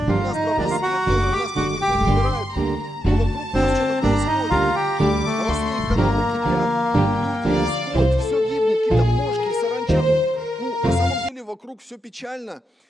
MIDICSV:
0, 0, Header, 1, 6, 480
1, 0, Start_track
1, 0, Tempo, 491803
1, 82, Time_signature, 4, 2, 24, 8
1, 7761, Tempo, 482703
1, 11077, End_track
2, 0, Start_track
2, 0, Title_t, "Violin section"
2, 0, Program_c, 0, 48
2, 78, Note_on_c, 0, 82, 71
2, 1011, Note_off_c, 0, 82, 0
2, 1041, Note_on_c, 0, 86, 75
2, 2014, Note_off_c, 0, 86, 0
2, 2026, Note_on_c, 0, 84, 84
2, 2496, Note_on_c, 0, 82, 67
2, 2503, Note_off_c, 0, 84, 0
2, 2971, Note_on_c, 0, 81, 90
2, 2975, Note_off_c, 0, 82, 0
2, 3887, Note_off_c, 0, 81, 0
2, 3928, Note_on_c, 0, 82, 83
2, 4869, Note_on_c, 0, 86, 83
2, 4876, Note_off_c, 0, 82, 0
2, 5334, Note_on_c, 0, 84, 83
2, 5347, Note_off_c, 0, 86, 0
2, 5818, Note_on_c, 0, 82, 81
2, 5819, Note_off_c, 0, 84, 0
2, 6267, Note_off_c, 0, 82, 0
2, 6296, Note_on_c, 0, 77, 68
2, 6782, Note_off_c, 0, 77, 0
2, 6792, Note_on_c, 0, 79, 72
2, 7264, Note_on_c, 0, 77, 71
2, 7271, Note_on_c, 0, 74, 90
2, 7279, Note_off_c, 0, 79, 0
2, 7721, Note_off_c, 0, 77, 0
2, 7725, Note_off_c, 0, 74, 0
2, 7766, Note_on_c, 0, 72, 78
2, 8002, Note_on_c, 0, 69, 80
2, 8006, Note_off_c, 0, 72, 0
2, 8726, Note_off_c, 0, 69, 0
2, 8737, Note_on_c, 0, 68, 81
2, 9215, Note_off_c, 0, 68, 0
2, 9223, Note_on_c, 0, 70, 85
2, 9694, Note_on_c, 0, 72, 84
2, 9699, Note_off_c, 0, 70, 0
2, 10140, Note_off_c, 0, 72, 0
2, 10177, Note_on_c, 0, 70, 77
2, 10617, Note_off_c, 0, 70, 0
2, 10648, Note_on_c, 0, 77, 96
2, 11077, Note_off_c, 0, 77, 0
2, 11077, End_track
3, 0, Start_track
3, 0, Title_t, "Bandoneon"
3, 0, Program_c, 1, 23
3, 0, Note_on_c, 1, 62, 57
3, 89, Note_on_c, 1, 65, 56
3, 104, Note_off_c, 1, 62, 0
3, 312, Note_off_c, 1, 65, 0
3, 329, Note_on_c, 1, 63, 57
3, 553, Note_off_c, 1, 63, 0
3, 576, Note_on_c, 1, 62, 61
3, 629, Note_off_c, 1, 62, 0
3, 690, Note_on_c, 1, 65, 68
3, 744, Note_off_c, 1, 65, 0
3, 802, Note_on_c, 1, 66, 68
3, 1290, Note_on_c, 1, 67, 74
3, 1305, Note_off_c, 1, 66, 0
3, 1400, Note_off_c, 1, 67, 0
3, 1524, Note_on_c, 1, 66, 69
3, 1635, Note_off_c, 1, 66, 0
3, 1767, Note_on_c, 1, 67, 65
3, 2222, Note_off_c, 1, 67, 0
3, 3456, Note_on_c, 1, 60, 81
3, 3897, Note_off_c, 1, 60, 0
3, 3931, Note_on_c, 1, 62, 79
3, 4168, Note_on_c, 1, 63, 78
3, 4174, Note_off_c, 1, 62, 0
3, 4387, Note_off_c, 1, 63, 0
3, 4392, Note_on_c, 1, 65, 82
3, 4639, Note_on_c, 1, 67, 78
3, 4641, Note_off_c, 1, 65, 0
3, 4860, Note_off_c, 1, 67, 0
3, 4885, Note_on_c, 1, 55, 70
3, 5125, Note_off_c, 1, 55, 0
3, 5131, Note_on_c, 1, 57, 77
3, 5797, Note_off_c, 1, 57, 0
3, 5835, Note_on_c, 1, 58, 71
3, 7485, Note_off_c, 1, 58, 0
3, 11077, End_track
4, 0, Start_track
4, 0, Title_t, "String section"
4, 0, Program_c, 2, 48
4, 75, Note_on_c, 2, 58, 55
4, 78, Note_on_c, 2, 65, 49
4, 82, Note_on_c, 2, 67, 57
4, 283, Note_off_c, 2, 58, 0
4, 284, Note_off_c, 2, 65, 0
4, 286, Note_off_c, 2, 67, 0
4, 567, Note_on_c, 2, 58, 40
4, 571, Note_on_c, 2, 65, 35
4, 571, Note_on_c, 2, 67, 42
4, 771, Note_off_c, 2, 58, 0
4, 773, Note_off_c, 2, 65, 0
4, 773, Note_off_c, 2, 67, 0
4, 1046, Note_on_c, 2, 57, 58
4, 1050, Note_on_c, 2, 62, 53
4, 1051, Note_on_c, 2, 66, 63
4, 1252, Note_off_c, 2, 57, 0
4, 1254, Note_off_c, 2, 62, 0
4, 1255, Note_off_c, 2, 66, 0
4, 1531, Note_on_c, 2, 57, 42
4, 1533, Note_on_c, 2, 62, 35
4, 1536, Note_on_c, 2, 66, 47
4, 1737, Note_off_c, 2, 57, 0
4, 1737, Note_off_c, 2, 62, 0
4, 1739, Note_off_c, 2, 66, 0
4, 2022, Note_on_c, 2, 58, 56
4, 2022, Note_on_c, 2, 62, 50
4, 2025, Note_on_c, 2, 67, 62
4, 2224, Note_off_c, 2, 58, 0
4, 2224, Note_off_c, 2, 62, 0
4, 2225, Note_off_c, 2, 67, 0
4, 2495, Note_on_c, 2, 62, 40
4, 2496, Note_on_c, 2, 58, 41
4, 2497, Note_on_c, 2, 67, 44
4, 2698, Note_off_c, 2, 58, 0
4, 2698, Note_off_c, 2, 62, 0
4, 2699, Note_off_c, 2, 67, 0
4, 2981, Note_on_c, 2, 57, 66
4, 2982, Note_on_c, 2, 66, 67
4, 2984, Note_on_c, 2, 62, 57
4, 3179, Note_off_c, 2, 57, 0
4, 3180, Note_off_c, 2, 66, 0
4, 3181, Note_off_c, 2, 62, 0
4, 3458, Note_on_c, 2, 57, 46
4, 3458, Note_on_c, 2, 62, 39
4, 3461, Note_on_c, 2, 66, 47
4, 3656, Note_off_c, 2, 57, 0
4, 3656, Note_off_c, 2, 62, 0
4, 3657, Note_off_c, 2, 66, 0
4, 3935, Note_on_c, 2, 58, 64
4, 3936, Note_on_c, 2, 62, 54
4, 3939, Note_on_c, 2, 67, 69
4, 4131, Note_off_c, 2, 58, 0
4, 4132, Note_off_c, 2, 62, 0
4, 4134, Note_off_c, 2, 67, 0
4, 4411, Note_on_c, 2, 58, 45
4, 4412, Note_on_c, 2, 62, 44
4, 4413, Note_on_c, 2, 67, 51
4, 4606, Note_off_c, 2, 58, 0
4, 4606, Note_off_c, 2, 62, 0
4, 4607, Note_off_c, 2, 67, 0
4, 4877, Note_on_c, 2, 57, 68
4, 4877, Note_on_c, 2, 62, 59
4, 4880, Note_on_c, 2, 67, 67
4, 5076, Note_off_c, 2, 57, 0
4, 5076, Note_off_c, 2, 62, 0
4, 5078, Note_off_c, 2, 67, 0
4, 5356, Note_on_c, 2, 57, 51
4, 5356, Note_on_c, 2, 62, 40
4, 5356, Note_on_c, 2, 66, 50
4, 5553, Note_off_c, 2, 66, 0
4, 5554, Note_off_c, 2, 57, 0
4, 5554, Note_off_c, 2, 62, 0
4, 5828, Note_on_c, 2, 58, 59
4, 5828, Note_on_c, 2, 65, 58
4, 5830, Note_on_c, 2, 67, 73
4, 6028, Note_off_c, 2, 58, 0
4, 6029, Note_off_c, 2, 65, 0
4, 6029, Note_off_c, 2, 67, 0
4, 6305, Note_on_c, 2, 58, 51
4, 6307, Note_on_c, 2, 65, 44
4, 6309, Note_on_c, 2, 67, 52
4, 6507, Note_off_c, 2, 58, 0
4, 6508, Note_off_c, 2, 65, 0
4, 6509, Note_off_c, 2, 67, 0
4, 6783, Note_on_c, 2, 58, 70
4, 6786, Note_on_c, 2, 65, 60
4, 6788, Note_on_c, 2, 67, 76
4, 6990, Note_off_c, 2, 58, 0
4, 6991, Note_off_c, 2, 65, 0
4, 6992, Note_off_c, 2, 67, 0
4, 7274, Note_on_c, 2, 58, 50
4, 7278, Note_on_c, 2, 65, 45
4, 7278, Note_on_c, 2, 67, 52
4, 7481, Note_off_c, 2, 58, 0
4, 7483, Note_off_c, 2, 65, 0
4, 7483, Note_off_c, 2, 67, 0
4, 11077, End_track
5, 0, Start_track
5, 0, Title_t, "Nylon-string guitar"
5, 0, Program_c, 3, 24
5, 72, Note_on_c, 3, 50, 56
5, 74, Note_on_c, 3, 53, 59
5, 79, Note_on_c, 3, 62, 60
5, 80, Note_on_c, 3, 58, 58
5, 90, Note_on_c, 3, 67, 68
5, 168, Note_off_c, 3, 50, 0
5, 169, Note_off_c, 3, 53, 0
5, 171, Note_off_c, 3, 58, 0
5, 171, Note_off_c, 3, 62, 0
5, 176, Note_off_c, 3, 67, 0
5, 557, Note_on_c, 3, 50, 45
5, 558, Note_on_c, 3, 53, 47
5, 561, Note_on_c, 3, 58, 52
5, 567, Note_on_c, 3, 62, 45
5, 568, Note_on_c, 3, 67, 52
5, 732, Note_off_c, 3, 50, 0
5, 733, Note_off_c, 3, 53, 0
5, 734, Note_off_c, 3, 58, 0
5, 738, Note_off_c, 3, 62, 0
5, 738, Note_off_c, 3, 67, 0
5, 1037, Note_on_c, 3, 50, 56
5, 1041, Note_on_c, 3, 57, 54
5, 1045, Note_on_c, 3, 66, 65
5, 1048, Note_on_c, 3, 62, 65
5, 1135, Note_off_c, 3, 50, 0
5, 1136, Note_off_c, 3, 57, 0
5, 1139, Note_off_c, 3, 66, 0
5, 1140, Note_off_c, 3, 62, 0
5, 1516, Note_on_c, 3, 50, 43
5, 1526, Note_on_c, 3, 62, 46
5, 1530, Note_on_c, 3, 57, 51
5, 1531, Note_on_c, 3, 66, 54
5, 1696, Note_off_c, 3, 50, 0
5, 1700, Note_off_c, 3, 62, 0
5, 1703, Note_off_c, 3, 57, 0
5, 1703, Note_off_c, 3, 66, 0
5, 2020, Note_on_c, 3, 55, 70
5, 2024, Note_on_c, 3, 50, 60
5, 2028, Note_on_c, 3, 58, 67
5, 2030, Note_on_c, 3, 62, 68
5, 2032, Note_on_c, 3, 67, 60
5, 2110, Note_off_c, 3, 55, 0
5, 2112, Note_off_c, 3, 50, 0
5, 2114, Note_off_c, 3, 58, 0
5, 2115, Note_off_c, 3, 62, 0
5, 2116, Note_off_c, 3, 67, 0
5, 2504, Note_on_c, 3, 55, 46
5, 2505, Note_on_c, 3, 50, 44
5, 2508, Note_on_c, 3, 58, 50
5, 2509, Note_on_c, 3, 67, 54
5, 2513, Note_on_c, 3, 62, 52
5, 2669, Note_off_c, 3, 55, 0
5, 2670, Note_off_c, 3, 50, 0
5, 2672, Note_off_c, 3, 58, 0
5, 2672, Note_off_c, 3, 67, 0
5, 2674, Note_off_c, 3, 62, 0
5, 2984, Note_on_c, 3, 50, 68
5, 2987, Note_on_c, 3, 57, 66
5, 2991, Note_on_c, 3, 66, 66
5, 2994, Note_on_c, 3, 62, 68
5, 3069, Note_off_c, 3, 50, 0
5, 3071, Note_off_c, 3, 57, 0
5, 3073, Note_off_c, 3, 66, 0
5, 3074, Note_off_c, 3, 62, 0
5, 3454, Note_on_c, 3, 50, 47
5, 3459, Note_on_c, 3, 57, 47
5, 3464, Note_on_c, 3, 62, 55
5, 3466, Note_on_c, 3, 66, 52
5, 3621, Note_off_c, 3, 50, 0
5, 3624, Note_off_c, 3, 57, 0
5, 3626, Note_off_c, 3, 62, 0
5, 3627, Note_off_c, 3, 66, 0
5, 3927, Note_on_c, 3, 50, 63
5, 3930, Note_on_c, 3, 62, 72
5, 3931, Note_on_c, 3, 55, 78
5, 3933, Note_on_c, 3, 58, 65
5, 3942, Note_on_c, 3, 67, 71
5, 4016, Note_off_c, 3, 50, 0
5, 4018, Note_off_c, 3, 55, 0
5, 4018, Note_off_c, 3, 62, 0
5, 4019, Note_off_c, 3, 58, 0
5, 4024, Note_off_c, 3, 67, 0
5, 4406, Note_on_c, 3, 50, 50
5, 4413, Note_on_c, 3, 55, 55
5, 4413, Note_on_c, 3, 58, 57
5, 4413, Note_on_c, 3, 67, 59
5, 4417, Note_on_c, 3, 62, 54
5, 4571, Note_off_c, 3, 50, 0
5, 4574, Note_off_c, 3, 55, 0
5, 4574, Note_off_c, 3, 58, 0
5, 4574, Note_off_c, 3, 67, 0
5, 4576, Note_off_c, 3, 62, 0
5, 4875, Note_on_c, 3, 50, 68
5, 4878, Note_on_c, 3, 57, 75
5, 4884, Note_on_c, 3, 67, 77
5, 4887, Note_on_c, 3, 62, 80
5, 4964, Note_off_c, 3, 50, 0
5, 4965, Note_off_c, 3, 57, 0
5, 4968, Note_off_c, 3, 67, 0
5, 4970, Note_off_c, 3, 62, 0
5, 5352, Note_on_c, 3, 50, 57
5, 5357, Note_on_c, 3, 57, 53
5, 5357, Note_on_c, 3, 62, 52
5, 5357, Note_on_c, 3, 66, 55
5, 5519, Note_off_c, 3, 50, 0
5, 5521, Note_off_c, 3, 62, 0
5, 5521, Note_off_c, 3, 66, 0
5, 5522, Note_off_c, 3, 57, 0
5, 5827, Note_on_c, 3, 50, 61
5, 5830, Note_on_c, 3, 53, 73
5, 5839, Note_on_c, 3, 62, 73
5, 5840, Note_on_c, 3, 58, 68
5, 5842, Note_on_c, 3, 67, 70
5, 5916, Note_off_c, 3, 50, 0
5, 5918, Note_off_c, 3, 53, 0
5, 5922, Note_off_c, 3, 62, 0
5, 5923, Note_off_c, 3, 58, 0
5, 5924, Note_off_c, 3, 67, 0
5, 6291, Note_on_c, 3, 50, 56
5, 6300, Note_on_c, 3, 53, 58
5, 6303, Note_on_c, 3, 58, 55
5, 6304, Note_on_c, 3, 62, 62
5, 6307, Note_on_c, 3, 67, 58
5, 6467, Note_off_c, 3, 50, 0
5, 6471, Note_off_c, 3, 53, 0
5, 6473, Note_off_c, 3, 58, 0
5, 6473, Note_off_c, 3, 62, 0
5, 6475, Note_off_c, 3, 67, 0
5, 6773, Note_on_c, 3, 50, 72
5, 6775, Note_on_c, 3, 53, 79
5, 6779, Note_on_c, 3, 62, 86
5, 6785, Note_on_c, 3, 58, 73
5, 6786, Note_on_c, 3, 67, 76
5, 6870, Note_off_c, 3, 50, 0
5, 6872, Note_off_c, 3, 53, 0
5, 6873, Note_off_c, 3, 62, 0
5, 6876, Note_off_c, 3, 58, 0
5, 6877, Note_off_c, 3, 67, 0
5, 7267, Note_on_c, 3, 50, 55
5, 7271, Note_on_c, 3, 53, 55
5, 7274, Note_on_c, 3, 58, 56
5, 7274, Note_on_c, 3, 62, 56
5, 7280, Note_on_c, 3, 67, 58
5, 7444, Note_off_c, 3, 50, 0
5, 7446, Note_off_c, 3, 53, 0
5, 7447, Note_off_c, 3, 58, 0
5, 7447, Note_off_c, 3, 62, 0
5, 7450, Note_off_c, 3, 67, 0
5, 7749, Note_on_c, 3, 52, 60
5, 7752, Note_on_c, 3, 48, 66
5, 7757, Note_on_c, 3, 55, 66
5, 7758, Note_on_c, 3, 60, 70
5, 7761, Note_on_c, 3, 64, 75
5, 7846, Note_off_c, 3, 52, 0
5, 7847, Note_off_c, 3, 48, 0
5, 7850, Note_off_c, 3, 55, 0
5, 7850, Note_off_c, 3, 60, 0
5, 7852, Note_off_c, 3, 64, 0
5, 8705, Note_on_c, 3, 53, 65
5, 8707, Note_on_c, 3, 56, 67
5, 8714, Note_on_c, 3, 62, 67
5, 8717, Note_on_c, 3, 65, 76
5, 8806, Note_off_c, 3, 53, 0
5, 8807, Note_off_c, 3, 56, 0
5, 8811, Note_off_c, 3, 62, 0
5, 8812, Note_off_c, 3, 65, 0
5, 9686, Note_on_c, 3, 51, 69
5, 9687, Note_on_c, 3, 55, 68
5, 9694, Note_on_c, 3, 65, 79
5, 9696, Note_on_c, 3, 63, 75
5, 9779, Note_off_c, 3, 51, 0
5, 9780, Note_off_c, 3, 55, 0
5, 9783, Note_off_c, 3, 65, 0
5, 9784, Note_off_c, 3, 63, 0
5, 10627, Note_on_c, 3, 48, 74
5, 10634, Note_on_c, 3, 53, 67
5, 10634, Note_on_c, 3, 60, 85
5, 10635, Note_on_c, 3, 57, 87
5, 10637, Note_on_c, 3, 65, 76
5, 10725, Note_off_c, 3, 48, 0
5, 10729, Note_off_c, 3, 53, 0
5, 10729, Note_off_c, 3, 57, 0
5, 10729, Note_off_c, 3, 60, 0
5, 10730, Note_off_c, 3, 65, 0
5, 11077, End_track
6, 0, Start_track
6, 0, Title_t, "Upright bass"
6, 0, Program_c, 4, 32
6, 19, Note_on_c, 4, 30, 52
6, 66, Note_off_c, 4, 30, 0
6, 72, Note_on_c, 4, 31, 67
6, 281, Note_off_c, 4, 31, 0
6, 562, Note_on_c, 4, 38, 42
6, 768, Note_off_c, 4, 38, 0
6, 1045, Note_on_c, 4, 30, 71
6, 1252, Note_off_c, 4, 30, 0
6, 1532, Note_on_c, 4, 30, 50
6, 1737, Note_off_c, 4, 30, 0
6, 1830, Note_on_c, 4, 28, 35
6, 1889, Note_off_c, 4, 28, 0
6, 1895, Note_on_c, 4, 29, 49
6, 1948, Note_off_c, 4, 29, 0
6, 1954, Note_on_c, 4, 30, 62
6, 2013, Note_off_c, 4, 30, 0
6, 2019, Note_on_c, 4, 31, 74
6, 2222, Note_off_c, 4, 31, 0
6, 2494, Note_on_c, 4, 38, 48
6, 2697, Note_off_c, 4, 38, 0
6, 2972, Note_on_c, 4, 30, 86
6, 3175, Note_off_c, 4, 30, 0
6, 3448, Note_on_c, 4, 30, 55
6, 3651, Note_off_c, 4, 30, 0
6, 3934, Note_on_c, 4, 31, 79
6, 4131, Note_off_c, 4, 31, 0
6, 4401, Note_on_c, 4, 38, 55
6, 4601, Note_off_c, 4, 38, 0
6, 4883, Note_on_c, 4, 38, 84
6, 5079, Note_off_c, 4, 38, 0
6, 5350, Note_on_c, 4, 38, 50
6, 5551, Note_off_c, 4, 38, 0
6, 5646, Note_on_c, 4, 28, 41
6, 5689, Note_off_c, 4, 28, 0
6, 5695, Note_on_c, 4, 29, 60
6, 5749, Note_off_c, 4, 29, 0
6, 5755, Note_on_c, 4, 30, 64
6, 5807, Note_off_c, 4, 30, 0
6, 5813, Note_on_c, 4, 31, 86
6, 6021, Note_off_c, 4, 31, 0
6, 6299, Note_on_c, 4, 38, 51
6, 6503, Note_off_c, 4, 38, 0
6, 6776, Note_on_c, 4, 31, 89
6, 6986, Note_off_c, 4, 31, 0
6, 7266, Note_on_c, 4, 38, 60
6, 7477, Note_off_c, 4, 38, 0
6, 7752, Note_on_c, 4, 36, 78
6, 7961, Note_off_c, 4, 36, 0
6, 8716, Note_on_c, 4, 34, 84
6, 8925, Note_off_c, 4, 34, 0
6, 9686, Note_on_c, 4, 39, 83
6, 9891, Note_off_c, 4, 39, 0
6, 10649, Note_on_c, 4, 41, 87
6, 10847, Note_off_c, 4, 41, 0
6, 11077, End_track
0, 0, End_of_file